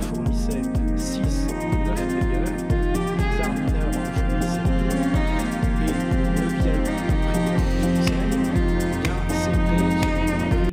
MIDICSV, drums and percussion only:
0, 0, Header, 1, 2, 480
1, 0, Start_track
1, 0, Key_signature, -4, "minor"
1, 0, Tempo, 487805
1, 1704, Time_signature, 4, 2, 24, 8
1, 10522, End_track
2, 0, Start_track
2, 0, Title_t, "Drums"
2, 21, Note_on_c, 9, 82, 60
2, 120, Note_off_c, 9, 82, 0
2, 142, Note_on_c, 9, 82, 27
2, 241, Note_off_c, 9, 82, 0
2, 257, Note_on_c, 9, 36, 90
2, 262, Note_on_c, 9, 82, 34
2, 355, Note_off_c, 9, 36, 0
2, 361, Note_off_c, 9, 82, 0
2, 385, Note_on_c, 9, 82, 19
2, 483, Note_off_c, 9, 82, 0
2, 501, Note_on_c, 9, 82, 65
2, 599, Note_off_c, 9, 82, 0
2, 623, Note_on_c, 9, 82, 30
2, 722, Note_off_c, 9, 82, 0
2, 737, Note_on_c, 9, 36, 94
2, 741, Note_on_c, 9, 82, 35
2, 835, Note_off_c, 9, 36, 0
2, 840, Note_off_c, 9, 82, 0
2, 862, Note_on_c, 9, 82, 19
2, 960, Note_off_c, 9, 82, 0
2, 981, Note_on_c, 9, 82, 63
2, 1079, Note_off_c, 9, 82, 0
2, 1102, Note_on_c, 9, 82, 29
2, 1200, Note_off_c, 9, 82, 0
2, 1217, Note_on_c, 9, 36, 89
2, 1221, Note_on_c, 9, 82, 37
2, 1315, Note_off_c, 9, 36, 0
2, 1320, Note_off_c, 9, 82, 0
2, 1339, Note_on_c, 9, 82, 20
2, 1437, Note_off_c, 9, 82, 0
2, 1461, Note_on_c, 9, 82, 66
2, 1560, Note_off_c, 9, 82, 0
2, 1578, Note_on_c, 9, 82, 29
2, 1676, Note_off_c, 9, 82, 0
2, 1697, Note_on_c, 9, 36, 99
2, 1697, Note_on_c, 9, 82, 37
2, 1795, Note_off_c, 9, 36, 0
2, 1795, Note_off_c, 9, 82, 0
2, 1818, Note_on_c, 9, 82, 20
2, 1916, Note_off_c, 9, 82, 0
2, 1937, Note_on_c, 9, 82, 69
2, 2035, Note_off_c, 9, 82, 0
2, 2061, Note_on_c, 9, 82, 30
2, 2160, Note_off_c, 9, 82, 0
2, 2177, Note_on_c, 9, 36, 90
2, 2182, Note_on_c, 9, 82, 36
2, 2276, Note_off_c, 9, 36, 0
2, 2280, Note_off_c, 9, 82, 0
2, 2302, Note_on_c, 9, 82, 20
2, 2400, Note_off_c, 9, 82, 0
2, 2421, Note_on_c, 9, 82, 63
2, 2520, Note_off_c, 9, 82, 0
2, 2541, Note_on_c, 9, 82, 31
2, 2639, Note_off_c, 9, 82, 0
2, 2656, Note_on_c, 9, 36, 103
2, 2658, Note_on_c, 9, 82, 40
2, 2755, Note_off_c, 9, 36, 0
2, 2756, Note_off_c, 9, 82, 0
2, 2778, Note_on_c, 9, 82, 19
2, 2876, Note_off_c, 9, 82, 0
2, 2901, Note_on_c, 9, 82, 66
2, 2999, Note_off_c, 9, 82, 0
2, 3021, Note_on_c, 9, 82, 31
2, 3119, Note_off_c, 9, 82, 0
2, 3137, Note_on_c, 9, 36, 96
2, 3140, Note_on_c, 9, 82, 41
2, 3235, Note_off_c, 9, 36, 0
2, 3238, Note_off_c, 9, 82, 0
2, 3262, Note_on_c, 9, 82, 20
2, 3360, Note_off_c, 9, 82, 0
2, 3380, Note_on_c, 9, 82, 68
2, 3478, Note_off_c, 9, 82, 0
2, 3506, Note_on_c, 9, 82, 30
2, 3604, Note_off_c, 9, 82, 0
2, 3617, Note_on_c, 9, 36, 101
2, 3626, Note_on_c, 9, 82, 39
2, 3716, Note_off_c, 9, 36, 0
2, 3724, Note_off_c, 9, 82, 0
2, 3743, Note_on_c, 9, 82, 19
2, 3842, Note_off_c, 9, 82, 0
2, 3865, Note_on_c, 9, 82, 73
2, 3963, Note_off_c, 9, 82, 0
2, 3982, Note_on_c, 9, 82, 30
2, 4080, Note_off_c, 9, 82, 0
2, 4097, Note_on_c, 9, 36, 99
2, 4107, Note_on_c, 9, 82, 42
2, 4196, Note_off_c, 9, 36, 0
2, 4205, Note_off_c, 9, 82, 0
2, 4226, Note_on_c, 9, 82, 21
2, 4324, Note_off_c, 9, 82, 0
2, 4346, Note_on_c, 9, 82, 72
2, 4445, Note_off_c, 9, 82, 0
2, 4467, Note_on_c, 9, 82, 33
2, 4566, Note_off_c, 9, 82, 0
2, 4578, Note_on_c, 9, 36, 106
2, 4586, Note_on_c, 9, 82, 39
2, 4676, Note_off_c, 9, 36, 0
2, 4685, Note_off_c, 9, 82, 0
2, 4710, Note_on_c, 9, 82, 20
2, 4808, Note_off_c, 9, 82, 0
2, 4827, Note_on_c, 9, 82, 73
2, 4925, Note_off_c, 9, 82, 0
2, 4947, Note_on_c, 9, 82, 34
2, 5046, Note_off_c, 9, 82, 0
2, 5058, Note_on_c, 9, 36, 109
2, 5070, Note_on_c, 9, 82, 46
2, 5156, Note_off_c, 9, 36, 0
2, 5168, Note_off_c, 9, 82, 0
2, 5186, Note_on_c, 9, 82, 22
2, 5284, Note_off_c, 9, 82, 0
2, 5305, Note_on_c, 9, 82, 72
2, 5403, Note_off_c, 9, 82, 0
2, 5426, Note_on_c, 9, 82, 33
2, 5524, Note_off_c, 9, 82, 0
2, 5537, Note_on_c, 9, 36, 101
2, 5546, Note_on_c, 9, 82, 42
2, 5635, Note_off_c, 9, 36, 0
2, 5644, Note_off_c, 9, 82, 0
2, 5666, Note_on_c, 9, 82, 19
2, 5765, Note_off_c, 9, 82, 0
2, 5782, Note_on_c, 9, 82, 70
2, 5880, Note_off_c, 9, 82, 0
2, 5904, Note_on_c, 9, 82, 31
2, 6002, Note_off_c, 9, 82, 0
2, 6016, Note_on_c, 9, 36, 99
2, 6024, Note_on_c, 9, 82, 41
2, 6114, Note_off_c, 9, 36, 0
2, 6122, Note_off_c, 9, 82, 0
2, 6143, Note_on_c, 9, 82, 22
2, 6241, Note_off_c, 9, 82, 0
2, 6264, Note_on_c, 9, 82, 73
2, 6362, Note_off_c, 9, 82, 0
2, 6386, Note_on_c, 9, 82, 33
2, 6485, Note_off_c, 9, 82, 0
2, 6496, Note_on_c, 9, 36, 103
2, 6506, Note_on_c, 9, 82, 42
2, 6594, Note_off_c, 9, 36, 0
2, 6605, Note_off_c, 9, 82, 0
2, 6629, Note_on_c, 9, 82, 21
2, 6727, Note_off_c, 9, 82, 0
2, 6742, Note_on_c, 9, 82, 74
2, 6841, Note_off_c, 9, 82, 0
2, 6865, Note_on_c, 9, 82, 34
2, 6963, Note_off_c, 9, 82, 0
2, 6977, Note_on_c, 9, 36, 107
2, 6986, Note_on_c, 9, 82, 46
2, 7075, Note_off_c, 9, 36, 0
2, 7084, Note_off_c, 9, 82, 0
2, 7106, Note_on_c, 9, 82, 22
2, 7204, Note_off_c, 9, 82, 0
2, 7223, Note_on_c, 9, 82, 77
2, 7322, Note_off_c, 9, 82, 0
2, 7345, Note_on_c, 9, 82, 34
2, 7443, Note_off_c, 9, 82, 0
2, 7458, Note_on_c, 9, 36, 106
2, 7465, Note_on_c, 9, 49, 98
2, 7465, Note_on_c, 9, 82, 39
2, 7556, Note_off_c, 9, 36, 0
2, 7564, Note_off_c, 9, 49, 0
2, 7564, Note_off_c, 9, 82, 0
2, 7582, Note_on_c, 9, 82, 20
2, 7680, Note_off_c, 9, 82, 0
2, 7702, Note_on_c, 9, 82, 70
2, 7801, Note_off_c, 9, 82, 0
2, 7825, Note_on_c, 9, 82, 31
2, 7923, Note_off_c, 9, 82, 0
2, 7938, Note_on_c, 9, 36, 94
2, 7944, Note_on_c, 9, 26, 90
2, 7944, Note_on_c, 9, 82, 41
2, 8036, Note_off_c, 9, 36, 0
2, 8042, Note_off_c, 9, 26, 0
2, 8042, Note_off_c, 9, 82, 0
2, 8068, Note_on_c, 9, 82, 21
2, 8166, Note_off_c, 9, 82, 0
2, 8185, Note_on_c, 9, 82, 70
2, 8283, Note_off_c, 9, 82, 0
2, 8305, Note_on_c, 9, 82, 31
2, 8403, Note_off_c, 9, 82, 0
2, 8420, Note_on_c, 9, 36, 105
2, 8423, Note_on_c, 9, 82, 40
2, 8518, Note_off_c, 9, 36, 0
2, 8522, Note_off_c, 9, 82, 0
2, 8543, Note_on_c, 9, 82, 21
2, 8642, Note_off_c, 9, 82, 0
2, 8662, Note_on_c, 9, 82, 70
2, 8760, Note_off_c, 9, 82, 0
2, 8783, Note_on_c, 9, 82, 31
2, 8882, Note_off_c, 9, 82, 0
2, 8901, Note_on_c, 9, 36, 95
2, 8904, Note_on_c, 9, 26, 101
2, 8904, Note_on_c, 9, 82, 41
2, 8999, Note_off_c, 9, 36, 0
2, 9002, Note_off_c, 9, 26, 0
2, 9002, Note_off_c, 9, 82, 0
2, 9024, Note_on_c, 9, 82, 21
2, 9122, Note_off_c, 9, 82, 0
2, 9145, Note_on_c, 9, 82, 73
2, 9243, Note_off_c, 9, 82, 0
2, 9267, Note_on_c, 9, 82, 31
2, 9365, Note_off_c, 9, 82, 0
2, 9382, Note_on_c, 9, 36, 109
2, 9385, Note_on_c, 9, 82, 38
2, 9481, Note_off_c, 9, 36, 0
2, 9484, Note_off_c, 9, 82, 0
2, 9506, Note_on_c, 9, 82, 21
2, 9604, Note_off_c, 9, 82, 0
2, 9625, Note_on_c, 9, 82, 76
2, 9724, Note_off_c, 9, 82, 0
2, 9748, Note_on_c, 9, 82, 33
2, 9846, Note_off_c, 9, 82, 0
2, 9863, Note_on_c, 9, 36, 103
2, 9868, Note_on_c, 9, 26, 93
2, 9868, Note_on_c, 9, 82, 38
2, 9962, Note_off_c, 9, 36, 0
2, 9966, Note_off_c, 9, 26, 0
2, 9966, Note_off_c, 9, 82, 0
2, 9989, Note_on_c, 9, 82, 23
2, 10087, Note_off_c, 9, 82, 0
2, 10109, Note_on_c, 9, 82, 70
2, 10207, Note_off_c, 9, 82, 0
2, 10226, Note_on_c, 9, 82, 33
2, 10325, Note_off_c, 9, 82, 0
2, 10343, Note_on_c, 9, 36, 108
2, 10349, Note_on_c, 9, 82, 41
2, 10441, Note_off_c, 9, 36, 0
2, 10448, Note_off_c, 9, 82, 0
2, 10470, Note_on_c, 9, 82, 22
2, 10522, Note_off_c, 9, 82, 0
2, 10522, End_track
0, 0, End_of_file